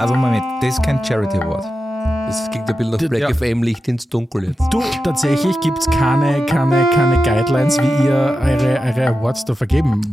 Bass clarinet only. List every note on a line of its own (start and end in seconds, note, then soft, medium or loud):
0.00 0.80 C4 loud
0.79 1.20 A3 loud
1.22 1.40 G3 medium
1.42 1.61 G3 medium
1.63 3.28 A3 loud
4.60 5.19 C4 loud
5.24 5.46 D4 loud
5.45 5.85 E4 loud
5.86 6.31 E4 loud
6.30 6.52 D4 loud
6.50 6.70 E4 loud
6.71 7.32 F4 loud
7.35 7.56 F4 loud
7.57 8.31 D4 loud
8.36 8.43 F4 medium
8.42 8.78 D4 loud
8.77 8.88 C4 medium
8.86 9.50 A3 medium
9.70 9.95 C4 medium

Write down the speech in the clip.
aber Moment, das ist kein Charity Award. Das klingt ein bisschen nach Black Ja. FM Licht ins Dunkel jetzt. Du, tatsächlich gibt es keine, keine, keine Guidelines, wie ihr eure, eure Awards da vergeben